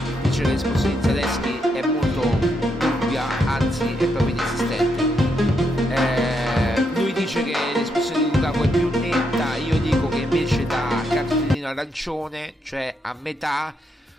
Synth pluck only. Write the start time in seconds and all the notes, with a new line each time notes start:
Already playing: A#3 A#4
0.45 C4 C5
0.64 A#3 A#4
0.85 G3 G4
1.04 A#3 A#4
1.43 A#3 A#4
1.63 F4 F5
1.83 D#4 D#5
2.03 C4 C5
2.22 A#3 A#4
2.42 F3 F4
2.62 A#3 A#4
2.82 C4 C5
3.02 A#3 A#4
3.61 C4 C5
3.80 A#3 A#4
4.00 F3 F4
4.20 A#3 A#4
4.59 A#3 A#4
4.79 F4 F5
4.99 D#4 D#5
5.19 C4 C5
5.38 G#3 G#4
5.58 F3 F4
5.78 A#3 A#4
5.97 C4 C5
6.17 A#3 A#4
6.76 C4 C5
6.96 A#3 A#4
7.16 G3 G4
7.36 A#3 A#4
7.75 A#3 A#4
7.95 F4 F5
8.15 D#4 D#5
8.34 C4 C5
8.54 A#3 A#4
8.74 F3 F4
8.94 A#3 A#4
9.13 C4 C5
9.33 A#3 A#4
9.92 C4 C5
10.12 A#3 A#4
10.32 F3 F4
10.51 A#3 A#4
10.91 A#3 A#4
11.11 F4 F5
11.30 D#4 D#5
11.50 C4 C5